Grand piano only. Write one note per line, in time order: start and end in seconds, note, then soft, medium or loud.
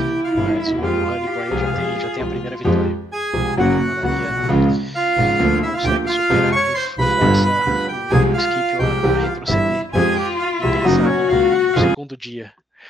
0.37 0.55 G1 soft
0.37 0.56 G2 soft
0.37 0.56 E3 soft
0.37 0.56 A#3 soft
0.37 0.56 C4 soft
0.37 0.56 G4 soft
0.66 0.71 D2 soft
0.72 0.77 D#2 soft
0.78 0.82 E2 medium
0.82 1.01 F2 medium
0.82 1.01 F3 medium
0.82 1.01 G#3 medium
0.82 1.01 C4 medium
0.82 1.01 G4 medium
1.50 1.70 C2 medium
1.50 1.70 C3 medium
1.50 1.69 F3 medium
1.50 1.70 G#3 medium
1.50 1.70 C4 medium
1.50 1.70 G4 medium
1.73 1.93 F2 soft
1.73 1.93 F3 soft
1.73 1.93 G#3 soft
1.73 1.93 C4 soft
1.73 1.93 G4 soft
2.19 2.39 C2 soft
2.19 2.39 C3 soft
2.19 2.39 F3 soft
2.19 2.38 G#3 soft
2.19 2.39 C4 soft
2.19 2.39 G4 soft
2.64 2.84 F2 medium
2.64 2.84 F3 medium
2.64 2.84 G#3 medium
2.64 2.84 C4 medium
2.64 2.84 G4 medium
3.33 3.53 C2 medium
3.33 3.53 C3 medium
3.33 3.53 F3 medium
3.33 3.53 G#3 soft
3.33 3.53 C4 soft
3.33 3.53 G4 medium
3.57 3.76 F#2 medium
3.57 3.76 C#3 medium
3.57 3.76 F#3 medium
3.57 3.76 A#3 medium
3.57 3.76 F#4 medium
4.03 4.22 C#2 medium
4.03 4.22 C#3 medium
4.03 4.21 F#3 soft
4.03 4.22 A#3 soft
4.03 4.22 F#4 medium
4.32 4.37 A#1 medium
4.37 4.42 B1 medium
4.43 4.48 C2 medium
4.49 4.67 C#2 medium
4.49 4.68 C#3 loud
4.49 4.67 F3 medium
4.49 4.68 G#3 medium
4.49 4.68 F4 medium
5.18 5.36 G#1 medium
5.18 5.36 G#2 medium
5.18 5.36 C#3 medium
5.18 5.36 F3 medium
5.18 5.36 G#3 soft
5.18 5.36 F4 medium
5.40 5.58 D2 medium
5.40 5.58 D3 medium
5.40 5.58 F3 medium
5.40 5.58 A#3 medium
5.40 5.58 F4 medium
5.85 6.04 D2 medium
5.85 6.04 D3 medium
5.85 6.04 F3 medium
5.85 6.04 A#3 soft
5.85 6.04 F4 medium
6.30 6.49 F2 loud
6.30 6.49 C3 medium
6.30 6.49 F3 loud
6.30 6.49 G#3 medium
6.30 6.49 F4 medium
6.99 7.17 C2 medium
6.99 7.17 C3 medium
6.99 7.17 F3 soft
6.99 7.18 G#3 soft
6.99 7.18 F4 medium
7.21 7.40 G1 loud
7.21 7.40 G2 medium
7.21 7.40 D3 medium
7.21 7.40 G3 medium
7.21 7.40 B3 medium
7.21 7.40 F4 medium
7.66 7.85 D2 medium
7.66 7.85 D3 medium
7.66 7.85 G3 soft
7.66 7.85 B3 soft
7.66 7.85 F4 medium
8.12 8.31 C2 medium
8.12 8.31 C3 loud
8.12 8.31 F3 medium
8.12 8.31 G#3 medium
8.12 8.31 C4 medium
8.12 8.31 G#4 medium
8.79 8.99 C2 medium
8.79 8.99 C3 medium
8.79 8.98 F3 medium
8.79 8.98 G#3 soft
8.79 8.99 C4 soft
8.79 8.99 G#4 medium
9.03 9.22 C2 medium
9.03 9.22 C3 medium
9.03 9.22 E3 medium
9.03 9.22 G3 medium
9.03 9.22 C4 medium
9.03 9.23 G4 medium
9.48 9.67 G1 medium
9.48 9.67 G2 medium
9.48 9.67 E3 soft
9.48 9.67 G3 soft
9.48 9.67 C4 soft
9.48 9.67 G4 medium
9.95 10.13 F2 medium
9.95 10.14 F3 medium
9.95 10.13 G#3 medium
9.95 10.14 C4 medium
9.95 10.14 G4 medium
10.63 10.82 C2 medium
10.63 10.82 C3 medium
10.63 10.82 F3 medium
10.63 10.82 G#3 soft
10.63 10.82 C4 soft
10.63 10.82 G4 medium
10.84 11.04 F#2 medium
10.84 11.04 C#3 medium
10.84 11.04 F#3 medium
10.84 11.04 A#3 medium
10.84 11.04 F#4 medium
11.31 11.50 C#2 medium
11.31 11.50 C#3 medium
11.31 11.50 F#3 soft
11.31 11.50 A#3 soft
11.31 11.50 F#4 medium
11.76 11.95 F2 medium
11.76 11.95 C#3 medium
11.76 11.95 F3 loud
11.76 11.95 G#3 medium
11.76 11.95 F4 medium